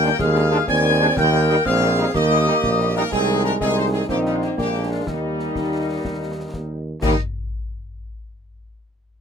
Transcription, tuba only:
0.00 0.11 D#2 loud
0.19 0.60 D#2 loud
0.68 1.09 D#2 loud
1.17 1.58 D#2 loud
1.66 2.06 A#1 loud
2.15 2.50 D#2 loud
2.63 3.04 A#1 loud
3.12 3.55 C2 loud
3.60 4.04 C2 loud
4.09 4.52 A#1 loud
4.58 5.01 A#1 medium
5.06 5.50 D#2 medium
5.55 5.98 D#2 medium
6.04 6.47 D#2 medium
6.53 6.96 D#2 medium
7.02 7.15 D#2 loud

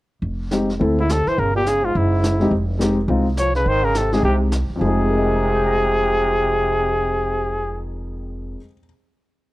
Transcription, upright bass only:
0.22 0.77 F1 medium
0.81 1.23 D2 medium
1.27 muted upright bass stroke soft
1.38 1.92 G1 medium
1.95 2.49 F#1 medium
2.51 3.06 F1 medium
3.08 3.63 C2 medium
3.66 4.20 G#1 medium
4.23 4.66 C2 medium
4.70 muted upright bass stroke soft
4.81 8.54 F1 medium

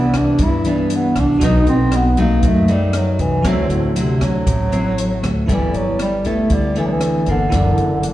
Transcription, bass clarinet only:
0.00 0.19 B3 medium
0.17 0.45 D4 medium
0.43 0.67 E4 loud
0.69 0.97 G3 medium
0.95 1.21 B3 medium
1.20 1.48 D4 loud
1.46 1.68 D#4 loud
1.69 1.98 C4 loud
1.96 2.19 B3 medium
2.20 2.49 A#3 loud
2.47 2.73 A3 medium
2.71 2.99 G3 loud
2.97 3.23 F#3 medium
3.21 3.50 E3 medium
3.49 3.72 F#3 loud
3.73 4.01 A2 medium
3.99 4.25 C3 medium
4.24 5.37 F#3 loud
5.51 5.78 E3 medium
5.77 6.00 F#3 medium
6.02 6.29 G3 loud
6.28 6.55 A3 medium
6.54 6.77 G3 medium
6.79 6.88 E3 medium
6.87 6.94 F#3 medium
6.92 7.28 E3 medium
7.30 8.13 D3 medium

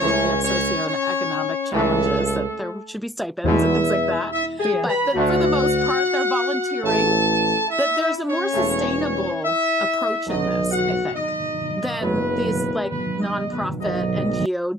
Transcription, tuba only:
0.02 0.72 C#2 loud
1.73 2.45 C#2 loud
3.44 4.16 E2 loud
5.15 5.86 D2 loud
6.84 7.55 A1 loud
8.55 9.27 E1 loud
10.28 10.99 B1 medium
12.01 12.74 F#1 medium
13.80 14.46 B1 medium

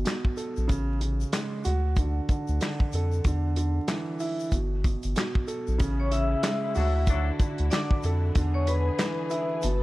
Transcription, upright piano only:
0.00 0.05 B2 medium
0.05 0.69 B2 medium
0.37 0.69 A4 medium
0.68 0.99 C#3 medium
1.01 1.65 C#3 medium
1.34 1.66 G#3 medium
1.65 3.24 F#4 loud
1.98 2.28 D3 medium
2.30 2.60 D3 medium
2.61 3.25 D3 medium
2.95 3.26 A4 medium
3.26 3.56 D3 medium
3.57 4.53 D3 medium
3.89 4.52 E3 medium
4.20 4.52 E4 medium
4.53 4.84 B2 medium
4.85 5.14 B2 medium
5.16 5.80 B2 medium
5.47 5.80 A4 medium
5.78 6.10 C#3 medium
6.11 6.76 C#3 medium
6.45 6.76 G#3 medium
6.75 8.35 F#4 loud
7.09 7.39 D3 medium
7.40 7.71 D3 medium
7.72 8.35 D3 medium
8.05 8.36 A4 medium
8.37 8.66 D3 medium
8.68 9.63 D3 medium
8.99 9.63 E3 medium
9.30 9.63 E4 medium
9.64 9.82 B2 medium

